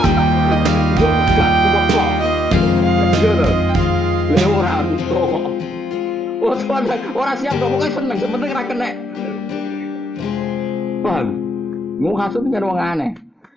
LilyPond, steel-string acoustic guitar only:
\new Staff \with { instrumentName = "Steel-string acoustic guitar" } { \time 4/4 \key f \dorian \tempo 4 = 96 <ees g bes ees' f'>4 <g bes ees' f'>8 <bes ees' f'>8 <g bes ees' f'>4 <g bes ees' f'>8 <bes ees' f'>8 | <f, c ees aes c' f'>4 <ees aes c' f'>8 <ees aes c' f'>8 <ees aes c' f'>4 <ees aes c' f'>8 <ees aes c' f'>8 | <f, c f aes c' f'>8 <f aes c' f'>8 <f aes c' f'>8 <f aes c' f'>4 <f aes c' f'>8 <f aes c' f'>4 | <g, d g bes d' g'>8 <g bes d' g'>8 <g bes d' g'>8 <g bes d' g'>4 <g bes d' g'>8 <g bes d' g'>4 |
<f, c f aes c' aes'>1 | }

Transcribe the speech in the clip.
Jok pegat, weplok. Iya to. Le ora entuk kok. Oh, ora siap dong, pokoknya seneng, sebenarnya ora kena. Paham? Mau kasut kan wong aneh.